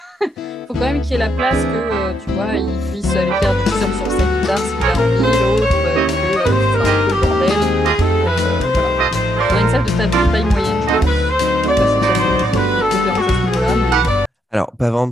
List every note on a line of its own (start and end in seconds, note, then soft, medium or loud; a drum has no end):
0.36 0.62 D3 soft
0.36 0.63 B3 soft
0.36 0.63 E4 soft
0.36 0.64 A4 soft
0.74 1.36 D2 medium
0.74 1.01 D3 medium
0.74 1.01 B3 medium
0.74 1.01 E4 medium
0.74 1.01 A4 medium
1.12 1.39 E3 soft
1.12 1.39 C4 soft
1.12 1.40 D4 soft
1.12 1.40 G#4 medium
1.38 1.87 G#4 medium
1.38 1.87 C5 medium
1.38 1.87 D5 medium
1.38 1.87 E5 medium
1.51 2.13 D2 medium
1.51 1.77 E3 medium
1.51 1.77 C4 medium
1.51 1.74 C4 soft
1.51 1.78 D4 medium
1.51 1.74 D4 soft
1.51 1.78 G#4 medium
1.51 1.74 G#4 soft
1.51 1.75 B4 medium
1.89 2.15 A2 soft
1.89 2.16 G3 soft
1.89 2.16 C4 soft
1.89 2.17 E4 soft
1.89 2.06 G4 medium
1.89 2.06 A4 medium
1.89 2.06 C5 medium
1.89 2.07 E5 medium
2.27 2.89 D2 medium
2.27 2.53 A2 medium
2.27 2.54 G3 medium
2.27 2.54 C4 medium
2.27 2.54 E4 medium
2.52 2.64 C4 medium
2.52 2.65 E4 medium
2.52 2.65 F#4 medium
2.52 2.65 A4 medium
2.66 2.92 D3 soft
2.66 2.92 F#3 soft
2.66 2.93 C4 soft
2.66 2.93 E4 medium
3.03 3.39 D2 medium
3.03 3.30 D3 medium
3.03 3.30 F#3 medium
3.03 3.30 C4 medium
3.03 3.30 E4 medium
3.09 3.30 C5 medium
3.29 3.38 G4 medium
3.29 3.38 A4 medium
3.29 3.38 B4 medium
3.29 3.44 D5 medium
3.29 3.38 G5 medium
3.41 4.14 G1 medium
3.41 3.67 G3 soft
3.41 3.68 B3 soft
3.41 3.68 F#4 soft
3.41 3.69 A4 soft
3.41 kick soft
3.41 ride medium
3.46 3.68 B4 medium
3.66 snare medium
3.66 ride medium
3.72 4.05 A4 medium
3.80 4.06 G3 soft
3.80 4.06 B3 medium
3.80 4.07 F#4 medium
3.80 4.07 A4 medium
3.80 hi-hat pedal medium
4.05 4.17 B3 medium
4.05 4.17 D4 medium
4.05 4.17 F#4 medium
4.05 4.18 A4 medium
4.05 ride soft
4.09 4.45 F#4 medium
4.18 4.77 D2 medium
4.18 4.44 G3 soft
4.18 4.44 B3 soft
4.18 4.44 F#4 soft
4.18 4.45 A4 soft
4.18 kick soft
4.18 ride medium
4.43 4.83 A4 medium
4.43 snare medium
4.43 ride soft
4.56 4.82 G3 medium
4.56 4.83 B3 medium
4.56 4.83 F#4 medium
4.56 4.83 A4 medium
4.56 hi-hat pedal medium
4.56 ride medium
4.80 4.93 B1 medium
4.80 4.90 G#4 medium
4.80 4.90 A#4 medium
4.80 4.91 C5 medium
4.80 4.90 C#5 medium
4.80 ride soft
4.85 4.90 A4 medium
4.94 5.67 A#1 medium
4.94 5.20 A#3 soft
4.94 5.21 C#4 soft
4.94 5.21 G#4 soft
4.94 5.19 A#4 medium
4.94 5.21 C5 soft
4.94 kick soft
4.94 ride medium
5.18 5.31 C4 medium
5.18 5.31 C#4 medium
5.18 5.31 F4 medium
5.18 5.32 G#4 medium
5.23 5.56 C5 loud
5.32 5.58 A#3 medium
5.32 5.59 C#4 medium
5.32 5.58 G#4 medium
5.32 5.59 C5 medium
5.32 hi-hat pedal medium
5.32 ride medium
5.57 ride soft
5.62 6.08 C#5 medium
5.70 6.29 D#2 medium
5.70 5.96 D#3 soft
5.70 5.97 C#4 soft
5.70 5.97 E4 soft
5.70 5.98 G4 soft
5.70 kick soft
5.70 ride medium
5.95 6.07 A#3 medium
5.95 6.07 C#4 medium
5.95 6.05 E4 medium
5.95 6.08 E4 medium
5.95 6.04 G4 medium
5.95 6.08 G4 medium
5.95 6.04 C#5 medium
5.95 6.04 D#5 medium
6.08 6.34 D#3 medium
6.08 6.34 C#4 medium
6.08 6.34 E4 medium
6.08 6.35 G4 medium
6.08 hi-hat pedal soft
6.08 ride medium
6.13 6.34 C#5 medium
6.32 muted upright bass stroke soft
6.32 ride soft
6.37 6.45 D#5 medium
6.45 6.81 G#1 medium
6.45 6.71 G#3 soft
6.45 7.04 A#3 medium
6.45 6.72 C4 soft
6.45 7.04 C4 soft
6.45 6.72 D#4 soft
6.45 7.04 D#4 soft
6.45 6.73 G4 soft
6.45 7.05 G4 medium
6.45 6.48 B4 medium
6.45 kick soft
6.45 ride medium
6.51 6.73 C5 medium
6.74 7.11 A#4 loud
6.83 7.19 G1 medium
6.83 7.10 G#3 medium
6.83 7.10 C4 medium
6.83 7.10 D#4 medium
6.83 7.01 G4 medium
6.83 7.11 G4 medium
6.83 7.01 G#4 medium
6.83 7.01 C5 medium
6.83 7.01 D#5 medium
6.83 hi-hat pedal soft
6.83 ride medium
7.09 7.49 G4 medium
7.09 ride soft
7.22 7.94 D#2 medium
7.22 7.48 G#3 soft
7.22 7.49 C4 soft
7.22 7.49 D#4 soft
7.22 7.49 G4 soft
7.22 kick soft
7.22 ride medium
7.47 7.84 G#4 medium
7.47 snare medium
7.47 ride medium
7.61 7.86 G#3 medium
7.61 7.87 C4 medium
7.61 7.87 D#4 medium
7.61 7.87 G4 medium
7.61 hi-hat pedal medium
7.85 7.94 F4 medium
7.85 7.94 G4 medium
7.85 7.99 G#4 medium
7.85 7.94 A4 medium
7.85 7.94 D#5 medium
7.85 ride soft
7.98 8.57 F2 medium
7.98 8.24 F3 soft
7.98 8.21 A3 soft
7.98 8.25 A3 soft
7.98 8.21 C4 soft
7.98 8.21 D#4 soft
7.98 8.25 D#4 soft
7.98 8.25 G4 soft
7.98 8.22 G4 medium
7.98 8.25 A4 medium
7.98 kick soft
7.98 ride medium
8.27 8.63 B4 medium
8.37 8.62 F3 medium
8.37 8.63 A3 medium
8.37 8.63 D#4 medium
8.37 8.63 G4 medium
8.37 hi-hat pedal medium
8.37 ride medium
8.60 8.73 C3 medium
8.60 ride soft
8.64 9.14 C5 medium
8.74 9.10 C2 medium
8.74 9.00 F3 soft
8.74 9.01 A3 soft
8.74 9.01 D#4 soft
8.74 9.01 G4 soft
8.74 kick soft
8.74 ride medium
8.98 9.07 F4 medium
8.98 9.08 G4 medium
8.98 9.08 A4 medium
8.98 9.08 D#5 loud
9.11 9.47 A1 medium
9.11 9.38 F3 medium
9.11 9.39 A3 medium
9.11 9.39 D#4 medium
9.11 9.39 G4 medium
9.11 hi-hat pedal soft
9.11 ride medium
9.16 9.37 C5 medium
9.37 9.86 F4 medium
9.37 9.86 A4 medium
9.37 9.86 A#4 medium
9.37 9.86 C5 medium
9.37 9.51 D5 medium
9.50 9.85 A#1 medium
9.50 9.76 A#2 soft
9.50 9.76 F3 soft
9.50 9.77 A3 soft
9.50 9.77 D4 soft
9.50 kick soft
9.50 ride medium
9.54 9.76 A#4 medium
9.87 10.23 B1 medium
9.87 10.14 A#2 medium
9.87 10.14 F3 medium
9.87 10.15 A3 medium
9.87 10.15 D4 medium
9.87 hi-hat pedal medium
9.87 ride medium
10.12 10.25 A3 medium
10.12 10.25 C4 medium
10.12 10.25 D4 medium
10.12 10.21 F4 medium
10.12 10.26 F4 medium
10.12 10.22 A4 medium
10.12 10.22 A#4 medium
10.12 10.21 D5 medium
10.12 ride medium
10.16 10.42 F4 medium
10.25 10.98 D2 medium
10.25 10.51 A#2 soft
10.25 10.52 F3 soft
10.25 10.52 A3 soft
10.25 10.53 D4 soft
10.25 kick soft
10.43 10.51 G#4 medium
10.50 kick medium
10.50 ride medium
10.56 10.91 A4 medium
10.63 10.90 A#2 medium
10.63 10.90 F3 medium
10.63 10.90 A3 medium
10.63 10.91 D4 medium
10.63 hi-hat pedal medium
10.87 11.01 A3 medium
10.87 11.01 C4 medium
10.87 10.97 D#4 medium
10.87 11.01 D#4 medium
10.87 10.97 F#4 medium
10.87 11.02 F#4 medium
10.87 10.97 C5 medium
10.87 10.97 D#5 medium
10.87 ride soft
10.94 10.99 A4 medium
11.01 11.74 D2 medium
11.01 11.28 D3 soft
11.01 11.28 F#3 soft
11.01 11.28 C4 soft
11.01 11.29 D#4 soft
11.01 kick soft
11.01 ride medium
11.06 11.27 B4 medium
11.29 11.66 C5 medium
11.39 11.66 D3 medium
11.39 11.66 F#3 medium
11.39 11.66 C4 medium
11.39 11.67 D#4 medium
11.39 hi-hat pedal medium
11.39 ride medium
11.63 12.13 A3 medium
11.63 12.13 C4 medium
11.63 12.13 D#4 medium
11.63 12.14 F#4 medium
11.63 ride soft
11.68 12.14 D5 loud
11.77 12.24 A1 medium
11.77 12.04 D3 soft
11.77 12.04 F#3 soft
11.77 12.04 C4 soft
11.77 12.05 D#4 soft
11.77 kick soft
11.77 ride medium
12.01 12.51 D#4 medium
12.01 12.51 F#4 medium
12.01 12.51 C5 medium
12.01 12.51 D5 loud
12.01 snare soft
12.15 12.41 D3 medium
12.15 12.41 F#3 medium
12.15 12.42 C4 medium
12.15 12.42 D#4 medium
12.15 hi-hat pedal soft
12.15 ride medium
12.19 12.40 C5 medium
12.28 12.40 C2 medium
12.39 12.52 A1 medium
12.39 ride soft
12.43 12.55 D5 medium
12.53 13.12 G1 medium
12.53 12.79 G3 soft
12.53 13.59 A3 medium
12.53 13.59 B3 soft
12.53 12.80 B3 soft
12.53 13.59 D4 medium
12.53 12.80 F#4 soft
12.53 13.60 F#4 medium
12.53 12.81 A4 soft
12.53 12.80 B4 loud
12.53 kick soft
12.53 ride medium
12.81 13.18 A4 loud
12.91 13.17 G3 medium
12.91 13.18 B3 medium
12.91 13.18 F#4 medium
12.91 13.18 A4 medium
12.91 hi-hat pedal medium
12.91 ride medium
13.15 13.46 F#4 medium
13.15 muted upright bass stroke soft
13.15 ride soft
13.29 14.01 B1 medium
13.29 13.55 G3 soft
13.29 13.56 B3 soft
13.29 13.56 F#4 soft
13.29 13.56 A4 soft
13.29 kick soft
13.29 ride medium
13.48 13.55 G#4 medium
13.53 13.93 A4 medium
13.53 ride medium
13.67 13.93 G3 medium
13.67 13.94 B3 medium
13.67 13.94 F#4 medium
13.67 13.94 A4 medium
13.67 hi-hat pedal medium
13.91 14.01 G4 medium
13.91 14.01 A4 medium
13.91 14.01 B4 medium
13.91 14.06 B4 medium
13.91 14.01 F#5 loud
13.91 ride soft
14.05 14.26 G1 medium
14.05 14.26 G3 soft
14.05 14.26 B3 soft
14.05 14.26 D5 loud
14.05 kick soft
14.05 ride medium
14.09 14.26 F#4 soft
14.09 14.26 A4 soft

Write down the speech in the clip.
il faut quand même qu'il y ait la place que, euh, tu vois, il puisse aller faire du sur sur sa guitare s'il a envie, l'autre, euh, que euh, ce soit un peu le bordel. voilà. Il faudrait une salle de, de, taille moyenne, je pense. Je sais pas si tu as des, des, préférences à ce niveau-là, mais... Alors,